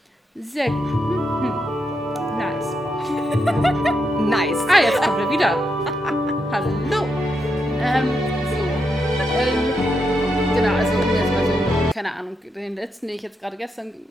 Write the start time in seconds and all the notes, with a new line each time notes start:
0.67 D2 F#4 D5 B5
0.93 A2
1.17 D4 E5
1.43 F#4
1.67 A4 D5 A5
1.92 D5
2.15 E4 F#5
2.38 D5
2.60 A4
2.65 F#4 A5
2.85 F#4
3.08 D4
3.34 A2
3.57 D2 G4 D5 B5
3.80 D3
4.04 D4
4.27 G4
4.50 A4 B4 B5
4.75 D5
4.98 G5
5.25 D5
5.51 B4
5.56 G4 B4 D6
5.79 G4
6.10 D4
6.38 D3
6.65 D2 A3 D4 F#4
6.90 A4
7.17 F#4 C#5
7.44 A4
7.67 B3 F#4 D5
7.94 A4
8.24 F#4
8.51 A4
8.78 A3 A4 B4 D5 G5
9.04 A4
9.29 E4 F#4
9.53 A4
9.76 F#1 F#2 D4 A4 F#5
10.00 A4
10.23 F#4
10.50 A4
10.72 B4 D5
10.98 A4
11.21 F#4 A4
11.45 A4
11.68 E1 E2 C#4 G4 A4 E5